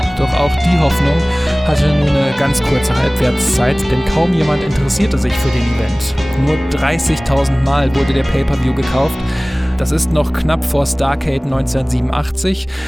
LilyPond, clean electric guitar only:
\new Staff \with { instrumentName = "Clean electric guitar" } { \time 6/8 \key b \lydian \tempo 4. = 68 <fis b>8 dis'8 fis8 b8 fis8 fis8 | g8 a'8 b8 d'8 b8 g8 | g8 a'8 b8 d'8 b8 g8 | <c' ees' aes'>8 <ees' aes'>4 <c' ees' aes'>8 <c' ees' aes'>8 <ees' aes'>8 |
<eis ais cis' gis'>8 <ais cis' gis'>4 <eis ais cis' gis'>8 <eis ais cis' gis'>8 <ais cis' gis'>8 | <fis b dis' fis'>2.~ | <fis b dis' fis'>2. | }